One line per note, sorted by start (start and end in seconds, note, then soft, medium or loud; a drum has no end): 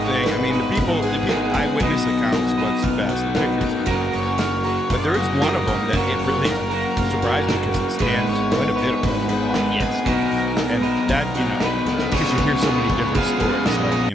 0.00 0.63 G#1 medium
0.00 0.49 G#2 medium
0.00 1.01 G#2 loud
0.00 0.50 D#3 medium
0.00 1.02 D#3 loud
0.00 0.50 G#3 medium
0.00 1.02 G#3 medium
0.00 0.52 B3 loud
0.00 1.02 B3 loud
0.00 0.51 D#4 loud
0.00 1.01 D#4 loud
0.00 0.25 G#4 medium
0.00 0.49 G#4 loud
0.00 3.83 B4 medium
0.00 1.77 F#5 medium
0.00 1.79 G#5 medium
0.00 3.83 D#6 medium
0.00 open hi-hat medium
0.04 0.29 C#5 loud
0.23 1.54 B4 medium
0.23 snare loud
0.23 open hi-hat medium
0.29 0.81 B4 medium
0.50 1.28 D#3 medium
0.50 1.28 G#3 medium
0.50 1.28 B3 medium
0.50 1.27 D#4 medium
0.50 1.27 G#4 medium
0.50 open hi-hat medium
0.55 1.27 G#2 medium
0.75 1.63 G#1 loud
0.75 1.02 F#4 medium
0.75 kick loud
0.75 open hi-hat medium
0.80 1.85 G#4 loud
1.02 1.26 G#2 medium
1.02 1.27 D#3 medium
1.02 1.28 G#3 medium
1.02 1.27 B3 medium
1.02 1.27 D#4 medium
1.02 1.53 G#4 medium
1.02 open hi-hat medium
1.27 1.78 G#2 medium
1.27 1.79 G#2 medium
1.27 1.79 D#3 medium
1.27 1.79 G#3 medium
1.27 1.79 B3 medium
1.27 1.80 B3 medium
1.27 1.80 D#4 medium
1.27 snare loud
1.27 open hi-hat medium
1.32 1.80 G#4 medium
1.54 1.79 B4 medium
1.54 kick medium
1.54 open hi-hat medium
1.80 2.02 B1 loud
1.80 3.08 B2 loud
1.80 2.57 B2 medium
1.80 2.57 D#3 medium
1.80 3.11 F#3 loud
1.80 2.59 F#3 loud
1.80 3.09 B3 loud
1.80 2.58 B3 medium
1.80 3.09 D#4 loud
1.80 2.57 D#4 medium
1.80 2.82 F#4 medium
1.80 2.81 D#5 loud
1.80 3.86 F#5 medium
1.80 3.86 A#5 medium
1.80 kick loud
1.80 open hi-hat medium
1.85 2.56 B4 loud
2.05 2.70 B1 medium
2.05 open hi-hat medium
2.33 snare loud
2.33 open hi-hat medium
2.58 3.34 B2 medium
2.58 3.35 D#3 medium
2.58 3.36 F#3 medium
2.58 3.35 B3 medium
2.58 3.34 D#4 medium
2.58 3.34 B4 medium
2.58 open hi-hat medium
2.82 3.70 B1 medium
2.82 3.09 F4 medium
2.82 kick loud
2.82 open hi-hat medium
3.09 3.33 B2 medium
3.09 3.35 F#3 medium
3.09 3.35 B3 medium
3.09 3.34 D#4 medium
3.09 3.86 F#4 medium
3.09 open hi-hat soft
3.34 3.85 B2 medium
3.34 3.86 B2 medium
3.34 3.86 D#3 medium
3.34 3.87 F#3 medium
3.34 3.86 B3 medium
3.34 3.87 B3 medium
3.34 3.87 D#4 medium
3.34 snare loud
3.34 open hi-hat medium
3.39 3.87 D#4 medium
3.39 3.88 B4 medium
3.61 4.38 A#4 medium
3.61 kick medium
3.61 open hi-hat medium
3.86 4.09 F#1 loud
3.86 5.14 F#2 medium
3.86 5.15 C#3 medium
3.86 4.67 F#3 medium
3.86 5.17 F#3 medium
3.86 5.15 A#3 medium
3.86 4.67 C#4 medium
3.86 5.14 C#4 loud
3.86 4.93 F#4 medium
3.86 4.65 F#4 medium
3.86 4.14 A#4 medium
3.86 7.97 A#4 medium
3.86 7.97 F5 medium
3.86 12.10 F#5 medium
3.86 7.97 C#6 medium
3.86 kick loud
3.86 open hi-hat medium
3.91 4.64 A#4 loud
4.13 4.77 F#1 medium
4.13 4.38 C#5 medium
4.13 open hi-hat medium
4.38 5.68 A#4 medium
4.38 4.88 C#5 loud
4.38 snare loud
4.38 open hi-hat medium
4.64 5.41 F#3 medium
4.64 5.42 C#4 medium
4.64 5.44 F#4 medium
4.64 5.41 A#4 medium
4.64 open hi-hat medium
4.90 5.76 F#1 loud
4.90 5.16 F4 medium
4.90 5.98 D#5 loud
4.90 kick loud
4.90 open hi-hat medium
5.14 5.42 C#3 medium
5.14 5.44 F#3 medium
5.14 5.41 A#3 medium
5.14 5.40 C#4 medium
5.14 5.93 F#4 medium
5.14 open hi-hat medium
5.19 5.40 F#2 medium
5.41 5.92 F#2 medium
5.41 5.93 C#3 medium
5.41 5.93 F#3 medium
5.41 5.95 F#3 medium
5.41 5.93 A#3 medium
5.41 5.93 C#4 medium
5.41 5.94 C#4 medium
5.41 5.96 F#4 medium
5.41 5.94 A#4 medium
5.41 snare loud
5.41 open hi-hat medium
5.67 5.93 A#4 medium
5.67 kick medium
5.67 open hi-hat medium
5.93 6.15 F#1 loud
5.93 7.21 F#2 loud
5.93 7.22 C#3 medium
5.93 6.73 F#3 medium
5.93 7.24 F#3 loud
5.93 7.22 A#3 loud
5.93 6.70 C#4 medium
5.93 7.22 C#4 loud
5.93 6.45 F#4 medium
5.93 6.71 F#4 medium
5.93 6.20 C#5 loud
5.93 kick loud
5.93 open hi-hat medium
5.98 6.69 A#4 medium
6.19 6.83 F#1 medium
6.19 open hi-hat medium
6.24 6.46 C#5 medium
6.45 6.97 A#4 medium
6.45 snare loud
6.45 open hi-hat medium
6.51 7.47 A#4 medium
6.70 7.47 F#3 medium
6.70 7.47 C#4 medium
6.70 7.49 F#4 medium
6.70 7.47 A#4 medium
6.70 open hi-hat medium
6.97 7.83 F#1 loud
6.97 7.22 F4 medium
6.97 kick loud
6.97 open hi-hat medium
7.10 snare soft
7.22 7.46 F#2 medium
7.22 7.47 C#3 medium
7.22 7.49 F#3 medium
7.22 7.48 A#3 medium
7.22 7.47 C#4 medium
7.22 8.02 F#4 medium
7.22 open hi-hat medium
7.47 7.98 F#2 medium
7.47 7.99 C#3 medium
7.47 8.00 F#3 medium
7.47 8.01 F#3 medium
7.47 7.99 A#3 medium
7.47 7.99 C#4 medium
7.47 8.00 C#4 medium
7.47 8.01 F#4 medium
7.47 8.00 A#4 medium
7.47 snare loud
7.47 open hi-hat medium
7.74 7.98 A#4 medium
7.74 kick medium
7.74 open hi-hat medium
7.99 8.22 G#1 loud
7.99 8.75 G#2 loud
7.99 9.27 G#2 loud
7.99 8.76 D#3 medium
7.99 9.28 D#3 loud
7.99 8.76 G#3 medium
7.99 9.28 G#3 loud
7.99 8.77 B3 medium
7.99 9.30 B3 loud
7.99 8.77 D#4 medium
7.99 8.51 G#4 loud
7.99 8.75 B4 loud
7.99 10.06 G#5 medium
7.99 12.10 D#6 medium
7.99 kick loud
7.99 open hi-hat medium
8.03 12.10 B3 medium
8.03 9.28 D#4 loud
8.03 8.29 B4 loud
8.27 8.91 G#1 medium
8.27 8.52 C#5 loud
8.27 open hi-hat medium
8.51 9.81 B4 medium
8.51 9.05 C#5 loud
8.51 snare loud
8.51 open hi-hat medium
8.76 9.53 G#2 medium
8.76 9.54 D#3 medium
8.76 9.54 G#3 medium
8.76 9.56 B3 medium
8.76 9.53 D#4 medium
8.76 9.57 B4 medium
8.76 open hi-hat medium
9.03 9.89 G#1 loud
9.03 9.29 F#4 medium
9.03 9.28 B4 loud
9.03 kick loud
9.03 open hi-hat medium
9.17 snare soft
9.29 9.52 G#2 medium
9.29 9.54 D#3 medium
9.29 9.54 G#3 medium
9.29 9.56 B3 medium
9.29 9.53 D#4 medium
9.29 9.80 G#4 medium
9.29 9.82 B4 loud
9.29 open hi-hat medium
9.54 10.04 G#2 medium
9.54 10.05 D#3 medium
9.54 10.04 D#3 medium
9.54 10.05 G#3 medium
9.54 10.06 G#3 medium
9.54 10.06 B3 medium
9.54 10.07 B3 medium
9.54 10.06 D#4 medium
9.54 10.08 B4 medium
9.54 snare loud
9.54 open hi-hat medium
9.80 10.08 G#4 medium
9.80 11.08 B4 medium
9.80 kick medium
9.80 open hi-hat medium
10.05 10.28 B1 loud
10.05 10.82 B2 loud
10.05 11.33 B2 medium
10.05 10.82 D#3 medium
10.05 11.34 D#3 loud
10.05 10.82 F#3 medium
10.05 11.34 F#3 loud
10.05 10.83 B3 loud
10.05 11.35 B3 loud
10.05 10.82 D#4 loud
10.05 11.35 D#4 loud
10.05 10.58 F#4 medium
10.05 11.84 A#4 medium
10.05 10.81 B4 loud
10.05 12.11 A#5 medium
10.05 kick loud
10.05 open hi-hat medium
10.31 10.96 B1 medium
10.31 open hi-hat medium
10.57 snare loud
10.57 open hi-hat medium
10.82 11.59 D#3 medium
10.82 11.60 F#3 medium
10.82 11.60 B3 medium
10.82 11.59 D#4 medium
10.82 11.59 B4 medium
10.82 open hi-hat medium
10.86 11.59 B2 medium
10.96 snare soft
11.08 11.52 B1 loud
11.08 11.35 F4 medium
11.08 kick loud
11.08 open hi-hat medium
11.34 11.61 D#3 medium
11.34 11.61 F#3 medium
11.34 11.61 B3 medium
11.34 11.60 D#4 medium
11.34 11.87 F#4 medium
11.34 open hi-hat medium
11.39 11.60 B2 medium
11.60 11.84 B1 medium
11.60 12.11 B2 medium
11.60 12.11 D#3 medium
11.60 12.12 D#3 medium
11.60 12.11 F#3 medium
11.60 12.12 F#3 medium
11.60 12.12 B3 medium
11.60 12.13 B3 medium
11.60 12.12 D#4 medium
11.60 12.13 D#4 medium
11.60 12.15 B4 medium
11.60 12.13 B4 medium
11.60 snare loud
11.60 open hi-hat medium
11.85 12.09 C#2 medium
11.85 12.13 A#4 medium
11.85 snare medium
11.98 snare medium
12.11 12.23 C#2 loud
12.11 12.90 C#3 medium
12.11 12.62 C#3 loud
12.11 12.62 F3 loud
12.11 12.41 G#3 loud
12.11 12.66 B3 loud
12.11 12.64 C#4 loud
12.11 14.09 G#4 medium
12.11 12.66 G#4 medium
12.11 13.12 C#5 loud
12.11 14.09 F5 medium
12.11 14.09 B5 medium
12.11 14.09 C#6 medium
12.11 kick loud
12.11 crash loud
12.11 crash medium
12.16 12.39 B3 loud
12.16 12.37 F4 loud
12.38 13.24 C#2 loud
12.38 12.64 G#3 medium
12.38 12.65 B3 medium
12.38 12.65 F4 medium
12.38 13.95 B4 medium
12.38 kick medium
12.38 crash medium
12.63 13.14 C#3 medium
12.63 13.15 F3 medium
12.63 12.92 G#3 medium
12.63 12.90 B3 medium
12.63 13.16 B3 medium
12.63 13.16 C#4 medium
12.63 12.88 F4 medium
12.63 13.15 G#4 medium
12.63 snare loud
12.63 crash medium
12.67 13.17 G#4 medium
12.89 13.15 G#3 medium
12.89 13.16 B3 medium
12.89 13.17 F4 medium
12.89 kick medium
12.89 crash medium
13.15 13.67 C#3 loud
13.15 13.66 C#3 medium
13.15 13.65 F3 loud
13.15 13.42 G#3 medium
13.15 13.41 B3 loud
13.15 13.42 B3 loud
13.15 13.43 C#4 medium
13.15 13.40 F4 medium
13.15 13.39 G#4 medium
13.15 13.40 G#4 loud
13.15 13.70 F5 loud
13.15 kick loud
13.15 crash medium
13.40 13.66 G#3 medium
13.40 13.68 B3 medium
13.40 13.67 B3 medium
13.40 13.68 F4 medium
13.40 13.91 G#4 medium
13.40 13.68 G#4 medium
13.40 kick medium
13.40 crash medium
13.44 13.67 C#4 medium
13.66 14.09 A#1 loud
13.66 14.09 C#3 medium
13.66 14.09 F3 medium
13.66 14.09 G#3 medium
13.66 14.09 B3 medium
13.66 13.92 B3 medium
13.66 13.94 C#4 medium
13.66 14.09 F4 medium
13.66 13.90 G#4 medium
13.66 14.09 D#5 loud
13.66 snare loud
13.66 crash medium
13.92 14.09 B3 medium
13.92 14.09 C#4 medium
13.92 14.09 G#4 medium
13.92 14.09 C#5 medium
13.92 crash medium